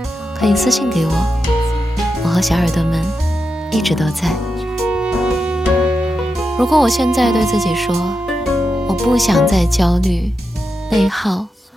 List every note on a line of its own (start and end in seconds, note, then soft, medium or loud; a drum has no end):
0.04 0.53 D#2 medium
0.04 1.96 C#4 medium
0.04 kick soft
0.04 open hi-hat soft
0.40 1.06 G#3 medium
0.40 1.07 C#4 medium
0.40 1.07 F#4 medium
0.40 1.07 F5 medium
0.56 1.05 C#2 medium
0.56 1.07 F#4 medium
0.56 closed hi-hat soft
0.92 open hi-hat soft
1.10 2.11 A#1 medium
1.10 1.45 G#4 medium
1.10 kick soft
1.10 open hi-hat soft
1.44 1.95 A#4 medium
1.44 kick medium
1.44 ride medium
1.97 2.15 G#4 medium
1.97 snare soft
1.97 open hi-hat soft
2.14 3.16 A#1 medium
2.14 3.21 C#4 medium
2.14 2.99 E4 soft
2.14 kick soft
2.14 open hi-hat soft
2.50 kick medium
2.67 closed hi-hat soft
3.03 open hi-hat soft
3.19 4.21 D#2 medium
3.19 4.07 D#4 medium
3.19 kick soft
3.19 open hi-hat soft
3.72 4.04 G3 medium
3.72 4.04 B3 soft
3.72 4.05 C#4 soft
3.72 4.05 F#4 medium
3.72 closed hi-hat soft
4.08 open hi-hat soft
4.25 4.92 G#1 medium
4.25 4.57 A#3 medium
4.25 4.58 B3 soft
4.25 4.58 C#4 soft
4.25 6.31 F#4 loud
4.25 4.58 F#4 medium
4.25 kick soft
4.25 open hi-hat soft
4.78 5.28 A#4 medium
4.78 closed hi-hat soft
4.95 5.11 A#1 medium
5.12 5.29 G1 medium
5.12 5.29 A#3 medium
5.12 5.29 B3 medium
5.12 5.29 C#4 medium
5.12 5.29 F#4 medium
5.12 open hi-hat soft
5.30 6.32 D#2 medium
5.30 5.64 B4 medium
5.30 kick soft
5.30 open hi-hat soft
5.65 5.81 A#3 medium
5.65 5.81 B3 medium
5.65 5.82 C#4 medium
5.65 5.82 F#4 medium
5.65 6.15 C#5 medium
5.65 kick medium
5.65 ride medium
6.19 6.35 B4 medium
6.35 7.37 C#2 medium
6.35 8.42 F4 loud
6.35 7.20 G#4 medium
6.35 kick soft
6.35 open hi-hat soft
6.88 closed hi-hat soft
7.23 7.39 G#3 medium
7.23 7.39 B3 medium
7.23 7.39 D4 medium
7.23 7.40 F4 medium
7.41 8.42 G#1 medium
7.41 kick soft
7.41 open hi-hat soft
7.94 closed hi-hat soft
8.28 8.45 D4 medium
8.28 8.45 D5 medium
8.46 9.29 F#1 medium
8.46 8.95 C#4 medium
8.46 10.33 F4 medium
8.46 8.95 C#5 medium
8.46 kick soft
8.46 open hi-hat soft
8.98 9.33 A#3 soft
8.98 9.33 A#4 soft
8.98 closed hi-hat soft
9.32 9.49 C#2 medium
9.32 9.49 G#3 medium
9.32 9.49 A#3 medium
9.32 9.49 C#4 medium
9.32 9.44 C#4 medium
9.32 9.49 F4 medium
9.32 9.44 C#5 medium
9.51 10.34 A#1 medium
9.51 kick soft
9.51 open hi-hat soft
10.03 closed hi-hat soft
10.39 10.55 A#1 medium
10.39 open hi-hat soft
10.54 11.10 G#1 medium
10.54 11.10 D#4 loud
10.54 kick soft
10.54 open hi-hat soft
10.92 11.09 A#4 medium
10.92 snare soft